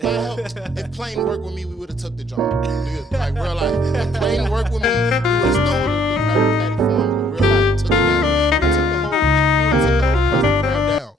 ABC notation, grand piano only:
X:1
M:4/4
L:1/8
Q:"Swing" 1/4=196
K:Bb
V:1 name="Grand piano"
[B,FAd] z6 [A,FGA] | z6 z [B,EF_d]- | [B,EF_d]2 z4 z [A,^DG=d]- | [A,^DG=d]2 z [A,EGd] z4 |
z3 [G,CDB] z4 | z [G,CEA] z2 [G,_C_DA] [_G,B,=C_A]2 z | [F,B,CA] z2 [F,B,CA]3 z2 | [D,_A,CF] z6 [E,B,CG] |
z3 [E,B,CG] z4 |]